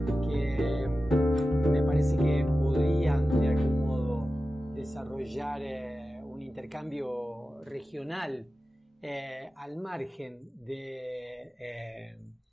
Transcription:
0, 0, Header, 1, 3, 480
1, 0, Start_track
1, 0, Key_signature, -1, "minor"
1, 0, Tempo, 521739
1, 1021, Time_signature, 4, 2, 24, 8
1, 1512, Tempo, 553506
1, 2472, Tempo, 588235
1, 8086, End_track
2, 0, Start_track
2, 0, Title_t, "Felt piano"
2, 0, Program_c, 0, 0
2, 0, Control_c, 0, 64, 127
2, 0, Note_on_c, 0, 46, 64
2, 0, Note_on_c, 0, 58, 62
2, 0, Note_on_c, 0, 62, 64
2, 0, Note_on_c, 0, 67, 57
2, 0, Note_on_c, 0, 70, 71
2, 0, Note_on_c, 0, 76, 59
2, 63, Note_off_c, 0, 58, 0
2, 63, Note_on_c, 0, 58, 58
2, 66, Note_off_c, 0, 62, 0
2, 66, Note_on_c, 0, 62, 54
2, 69, Note_off_c, 0, 67, 0
2, 69, Note_on_c, 0, 67, 52
2, 75, Note_off_c, 0, 70, 0
2, 75, Note_on_c, 0, 70, 59
2, 503, Note_off_c, 0, 58, 0
2, 504, Note_off_c, 0, 62, 0
2, 506, Note_off_c, 0, 67, 0
2, 509, Note_off_c, 0, 70, 0
2, 532, Note_on_c, 0, 58, 60
2, 537, Note_on_c, 0, 62, 57
2, 539, Note_on_c, 0, 67, 60
2, 542, Note_on_c, 0, 70, 75
2, 981, Note_off_c, 0, 58, 0
2, 983, Note_off_c, 0, 62, 0
2, 984, Note_off_c, 0, 67, 0
2, 986, Note_off_c, 0, 70, 0
2, 1017, Note_on_c, 0, 60, 92
2, 1018, Note_on_c, 0, 62, 72
2, 1022, Note_on_c, 0, 50, 54
2, 1024, Note_on_c, 0, 65, 75
2, 1028, Note_on_c, 0, 69, 87
2, 1035, Control_c, 0, 64, 0
2, 1040, Note_off_c, 0, 46, 0
2, 1043, Note_off_c, 0, 76, 0
2, 1213, Control_c, 0, 64, 127
2, 1473, Note_off_c, 0, 60, 0
2, 1473, Note_off_c, 0, 62, 0
2, 1476, Note_off_c, 0, 65, 0
2, 1478, Note_off_c, 0, 69, 0
2, 1502, Note_on_c, 0, 60, 62
2, 1508, Note_on_c, 0, 62, 56
2, 1510, Note_on_c, 0, 65, 57
2, 1513, Note_on_c, 0, 69, 68
2, 1712, Note_off_c, 0, 50, 0
2, 1945, Note_off_c, 0, 60, 0
2, 1948, Note_off_c, 0, 62, 0
2, 1949, Note_off_c, 0, 65, 0
2, 1950, Note_off_c, 0, 69, 0
2, 1976, Note_on_c, 0, 60, 58
2, 1978, Note_on_c, 0, 62, 54
2, 1983, Note_on_c, 0, 65, 56
2, 1987, Note_on_c, 0, 67, 60
2, 2431, Note_off_c, 0, 60, 0
2, 2432, Note_off_c, 0, 62, 0
2, 2434, Note_off_c, 0, 65, 0
2, 2436, Note_off_c, 0, 67, 0
2, 2462, Note_on_c, 0, 60, 51
2, 2465, Note_on_c, 0, 62, 52
2, 2468, Note_on_c, 0, 65, 58
2, 2474, Note_on_c, 0, 69, 64
2, 2905, Note_off_c, 0, 60, 0
2, 2906, Note_off_c, 0, 62, 0
2, 2907, Note_off_c, 0, 65, 0
2, 2910, Note_off_c, 0, 69, 0
2, 2918, Note_on_c, 0, 60, 60
2, 2932, Note_on_c, 0, 62, 57
2, 2939, Note_on_c, 0, 38, 57
2, 2947, Note_on_c, 0, 65, 51
2, 2954, Control_c, 0, 64, 0
2, 2961, Note_on_c, 0, 69, 65
2, 3117, Control_c, 0, 64, 127
2, 6420, Note_off_c, 0, 60, 0
2, 6434, Note_off_c, 0, 62, 0
2, 6441, Note_off_c, 0, 38, 0
2, 6448, Note_off_c, 0, 65, 0
2, 6462, Note_off_c, 0, 69, 0
2, 8086, End_track
3, 0, Start_track
3, 0, Title_t, "Picked electric bass"
3, 0, Program_c, 1, 34
3, 76, Note_on_c, 1, 34, 82
3, 266, Note_off_c, 1, 34, 0
3, 310, Note_on_c, 1, 34, 84
3, 502, Note_off_c, 1, 34, 0
3, 543, Note_on_c, 1, 34, 75
3, 738, Note_off_c, 1, 34, 0
3, 785, Note_on_c, 1, 34, 75
3, 980, Note_off_c, 1, 34, 0
3, 1021, Note_on_c, 1, 38, 69
3, 1221, Note_off_c, 1, 38, 0
3, 1391, Note_on_c, 1, 38, 71
3, 1491, Note_off_c, 1, 38, 0
3, 1517, Note_on_c, 1, 38, 83
3, 1707, Note_off_c, 1, 38, 0
3, 1755, Note_on_c, 1, 38, 77
3, 1947, Note_off_c, 1, 38, 0
3, 1988, Note_on_c, 1, 38, 67
3, 2185, Note_off_c, 1, 38, 0
3, 2231, Note_on_c, 1, 38, 86
3, 2430, Note_off_c, 1, 38, 0
3, 2476, Note_on_c, 1, 38, 67
3, 2667, Note_off_c, 1, 38, 0
3, 2711, Note_on_c, 1, 38, 70
3, 2904, Note_off_c, 1, 38, 0
3, 2946, Note_on_c, 1, 38, 62
3, 6448, Note_off_c, 1, 38, 0
3, 8086, End_track
0, 0, End_of_file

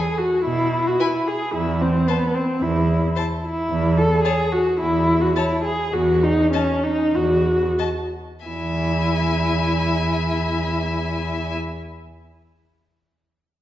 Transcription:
0, 0, Header, 1, 5, 480
1, 0, Start_track
1, 0, Key_signature, 4, "major"
1, 0, Tempo, 542495
1, 1365, Time_signature, 4, 2, 24, 8
1, 3757, Tempo, 557103
1, 4717, Tempo, 583090
1, 5677, Tempo, 632244
1, 6637, Tempo, 671141
1, 10804, End_track
2, 0, Start_track
2, 0, Title_t, "Violin"
2, 0, Program_c, 0, 40
2, 886, Note_on_c, 0, 80, 32
2, 957, Note_off_c, 0, 80, 0
2, 1844, Note_on_c, 0, 81, 30
2, 1915, Note_off_c, 0, 81, 0
2, 2803, Note_on_c, 0, 81, 35
2, 2873, Note_off_c, 0, 81, 0
2, 3762, Note_on_c, 0, 81, 34
2, 3831, Note_off_c, 0, 81, 0
2, 4718, Note_on_c, 0, 81, 35
2, 4784, Note_off_c, 0, 81, 0
2, 5682, Note_on_c, 0, 81, 31
2, 5743, Note_off_c, 0, 81, 0
2, 6636, Note_on_c, 0, 81, 28
2, 6693, Note_off_c, 0, 81, 0
2, 7115, Note_on_c, 0, 80, 30
2, 9318, Note_off_c, 0, 80, 0
2, 10804, End_track
3, 0, Start_track
3, 0, Title_t, "Violin"
3, 0, Program_c, 1, 40
3, 881, Note_on_c, 1, 71, 35
3, 952, Note_off_c, 1, 71, 0
3, 1840, Note_on_c, 1, 72, 36
3, 1911, Note_off_c, 1, 72, 0
3, 2792, Note_on_c, 1, 72, 30
3, 2863, Note_off_c, 1, 72, 0
3, 3758, Note_on_c, 1, 73, 41
3, 3826, Note_off_c, 1, 73, 0
3, 4723, Note_on_c, 1, 73, 36
3, 4789, Note_off_c, 1, 73, 0
3, 5686, Note_on_c, 1, 75, 36
3, 5747, Note_off_c, 1, 75, 0
3, 6635, Note_on_c, 1, 75, 30
3, 6692, Note_off_c, 1, 75, 0
3, 7116, Note_on_c, 1, 76, 30
3, 9318, Note_off_c, 1, 76, 0
3, 10804, End_track
4, 0, Start_track
4, 0, Title_t, "Viola"
4, 0, Program_c, 2, 41
4, 0, Note_on_c, 2, 68, 50
4, 159, Note_on_c, 2, 66, 53
4, 172, Note_off_c, 2, 68, 0
4, 391, Note_off_c, 2, 66, 0
4, 396, Note_on_c, 2, 64, 61
4, 767, Note_on_c, 2, 66, 52
4, 780, Note_off_c, 2, 64, 0
4, 884, Note_on_c, 2, 64, 51
4, 897, Note_off_c, 2, 66, 0
4, 1128, Note_on_c, 2, 68, 50
4, 1141, Note_off_c, 2, 64, 0
4, 1360, Note_off_c, 2, 68, 0
4, 1366, Note_on_c, 2, 64, 55
4, 1603, Note_on_c, 2, 60, 50
4, 1616, Note_off_c, 2, 64, 0
4, 1836, Note_on_c, 2, 59, 52
4, 1849, Note_off_c, 2, 60, 0
4, 2074, Note_on_c, 2, 60, 50
4, 2088, Note_off_c, 2, 59, 0
4, 2315, Note_on_c, 2, 64, 51
4, 2328, Note_off_c, 2, 60, 0
4, 2795, Note_off_c, 2, 64, 0
4, 3037, Note_on_c, 2, 64, 52
4, 3515, Note_on_c, 2, 69, 62
4, 3528, Note_off_c, 2, 64, 0
4, 3748, Note_off_c, 2, 69, 0
4, 3753, Note_on_c, 2, 68, 57
4, 3995, Note_on_c, 2, 66, 61
4, 4008, Note_off_c, 2, 68, 0
4, 4230, Note_off_c, 2, 66, 0
4, 4235, Note_on_c, 2, 64, 61
4, 4592, Note_on_c, 2, 66, 57
4, 4605, Note_off_c, 2, 64, 0
4, 4711, Note_off_c, 2, 66, 0
4, 4717, Note_on_c, 2, 64, 57
4, 4945, Note_off_c, 2, 64, 0
4, 4950, Note_on_c, 2, 68, 50
4, 5186, Note_on_c, 2, 66, 53
4, 5199, Note_off_c, 2, 68, 0
4, 5433, Note_on_c, 2, 63, 58
4, 5446, Note_off_c, 2, 66, 0
4, 5672, Note_off_c, 2, 63, 0
4, 5676, Note_on_c, 2, 61, 56
4, 5913, Note_on_c, 2, 63, 58
4, 5924, Note_off_c, 2, 61, 0
4, 6153, Note_on_c, 2, 66, 52
4, 6164, Note_off_c, 2, 63, 0
4, 6639, Note_off_c, 2, 66, 0
4, 7120, Note_on_c, 2, 64, 44
4, 9323, Note_off_c, 2, 64, 0
4, 10804, End_track
5, 0, Start_track
5, 0, Title_t, "Cello"
5, 0, Program_c, 3, 42
5, 404, Note_on_c, 3, 47, 40
5, 803, Note_off_c, 3, 47, 0
5, 1364, Note_on_c, 3, 40, 47
5, 1760, Note_off_c, 3, 40, 0
5, 2313, Note_on_c, 3, 40, 46
5, 2715, Note_off_c, 3, 40, 0
5, 3274, Note_on_c, 3, 40, 54
5, 3677, Note_off_c, 3, 40, 0
5, 4237, Note_on_c, 3, 40, 42
5, 4638, Note_off_c, 3, 40, 0
5, 5190, Note_on_c, 3, 40, 55
5, 5595, Note_off_c, 3, 40, 0
5, 6148, Note_on_c, 3, 40, 44
5, 6554, Note_off_c, 3, 40, 0
5, 7120, Note_on_c, 3, 40, 36
5, 9323, Note_off_c, 3, 40, 0
5, 10804, End_track
0, 0, End_of_file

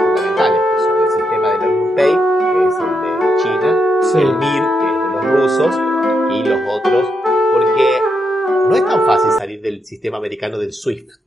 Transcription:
0, 0, Header, 1, 3, 480
1, 0, Start_track
1, 0, Tempo, 809717
1, 214, Time_signature, 4, 2, 24, 8
1, 5563, End_track
2, 0, Start_track
2, 0, Title_t, "Duduk"
2, 0, Program_c, 0, 69
2, 0, Note_on_c, 0, 66, 77
2, 106, Note_on_c, 0, 67, 77
2, 115, Note_off_c, 0, 66, 0
2, 220, Note_off_c, 0, 67, 0
2, 224, Note_on_c, 0, 69, 102
2, 675, Note_off_c, 0, 69, 0
2, 702, Note_on_c, 0, 69, 77
2, 996, Note_off_c, 0, 69, 0
2, 1181, Note_on_c, 0, 66, 85
2, 1668, Note_on_c, 0, 64, 79
2, 1677, Note_off_c, 0, 66, 0
2, 1895, Note_on_c, 0, 66, 73
2, 1903, Note_off_c, 0, 64, 0
2, 2021, Note_on_c, 0, 67, 71
2, 2030, Note_off_c, 0, 66, 0
2, 2137, Note_off_c, 0, 67, 0
2, 2143, Note_on_c, 0, 66, 84
2, 2501, Note_on_c, 0, 64, 86
2, 2509, Note_off_c, 0, 66, 0
2, 3097, Note_off_c, 0, 64, 0
2, 3104, Note_on_c, 0, 67, 76
2, 3322, Note_off_c, 0, 67, 0
2, 3345, Note_on_c, 0, 64, 79
2, 3795, Note_off_c, 0, 64, 0
2, 4054, Note_on_c, 0, 66, 98
2, 4149, Note_off_c, 0, 66, 0
2, 4294, Note_on_c, 0, 69, 99
2, 4775, Note_on_c, 0, 67, 83
2, 4783, Note_off_c, 0, 69, 0
2, 5013, Note_on_c, 0, 66, 80
2, 5022, Note_off_c, 0, 67, 0
2, 5257, Note_on_c, 0, 69, 88
2, 5266, Note_off_c, 0, 66, 0
2, 5563, Note_off_c, 0, 69, 0
2, 5563, End_track
3, 0, Start_track
3, 0, Title_t, "Ukulele"
3, 0, Program_c, 1, 24
3, 0, Note_on_c, 1, 62, 51
3, 0, Note_on_c, 1, 64, 51
3, 0, Note_on_c, 1, 67, 66
3, 0, Note_on_c, 1, 69, 49
3, 99, Note_off_c, 1, 69, 0
3, 99, Note_on_c, 1, 71, 45
3, 216, Note_off_c, 1, 67, 0
3, 217, Note_off_c, 1, 71, 0
3, 218, Note_on_c, 1, 72, 67
3, 222, Note_on_c, 1, 69, 53
3, 268, Note_off_c, 1, 64, 0
3, 455, Note_on_c, 1, 66, 45
3, 699, Note_off_c, 1, 69, 0
3, 702, Note_on_c, 1, 69, 58
3, 935, Note_off_c, 1, 66, 0
3, 951, Note_on_c, 1, 66, 52
3, 1182, Note_off_c, 1, 62, 0
3, 1185, Note_on_c, 1, 62, 48
3, 1415, Note_off_c, 1, 66, 0
3, 1422, Note_on_c, 1, 66, 54
3, 1651, Note_off_c, 1, 62, 0
3, 1658, Note_on_c, 1, 62, 53
3, 1899, Note_off_c, 1, 69, 0
3, 1902, Note_on_c, 1, 69, 48
3, 2138, Note_off_c, 1, 66, 0
3, 2141, Note_off_c, 1, 69, 0
3, 2141, Note_on_c, 1, 69, 58
3, 2184, Note_off_c, 1, 62, 0
3, 2293, Note_off_c, 1, 72, 0
3, 2383, Note_on_c, 1, 64, 50
3, 2608, Note_off_c, 1, 69, 0
3, 2615, Note_on_c, 1, 69, 57
3, 2838, Note_off_c, 1, 64, 0
3, 2845, Note_on_c, 1, 64, 48
3, 3094, Note_on_c, 1, 60, 50
3, 3329, Note_off_c, 1, 64, 0
3, 3339, Note_on_c, 1, 64, 52
3, 3567, Note_off_c, 1, 60, 0
3, 3574, Note_on_c, 1, 60, 50
3, 3821, Note_off_c, 1, 64, 0
3, 3823, Note_on_c, 1, 67, 66
3, 3862, Note_off_c, 1, 60, 0
3, 3862, Note_off_c, 1, 69, 0
3, 4058, Note_off_c, 1, 67, 0
3, 4058, Note_on_c, 1, 67, 65
3, 4061, Note_on_c, 1, 71, 54
3, 4304, Note_on_c, 1, 66, 49
3, 4537, Note_off_c, 1, 71, 0
3, 4543, Note_on_c, 1, 71, 58
3, 4778, Note_off_c, 1, 66, 0
3, 5023, Note_on_c, 1, 62, 49
3, 5255, Note_on_c, 1, 66, 54
3, 5491, Note_off_c, 1, 62, 0
3, 5498, Note_on_c, 1, 62, 50
3, 5563, Note_off_c, 1, 62, 0
3, 5563, Note_off_c, 1, 66, 0
3, 5563, Note_off_c, 1, 67, 0
3, 5563, Note_off_c, 1, 71, 0
3, 5563, End_track
0, 0, End_of_file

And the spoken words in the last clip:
fundamentales, que son el sistema de la Union Pay, que es el de China, Sí. el MIR, que es de los rusos, y los otros, porque no es tan fácil salir del sistema americano del SWIFT.